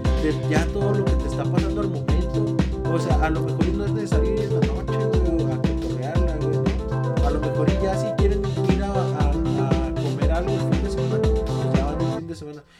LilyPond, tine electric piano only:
\new Staff \with { instrumentName = "Tine electric piano" } { \time 4/4 \key c \major \tempo 4 = 118 <c g c' e' c''>4. <c g c' e' c''>2~ <c g c' e' c''>8 | <c g c' e' c''>4. <c g c' e' c''>2~ <c g c' e' c''>8 | <c a c' e' c''>4. <c a c' e' c''>2~ <c a c' e' c''>8 | <c a c' e' c''>4. <c a c' e' c''>4 <c a c' e' c''>8. <c a c' e' c''>8. |
r1 | r1 | }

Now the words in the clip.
de ya todo lo que te está pasando al momento, o sea, a lo mejor y no es necesario ir en la noche, güey, a cotorrearla, güey, ¿no? A lo mejor y ya si quieren ir a, a- a comer algo el fin de semana, pues ya van el fin de semana.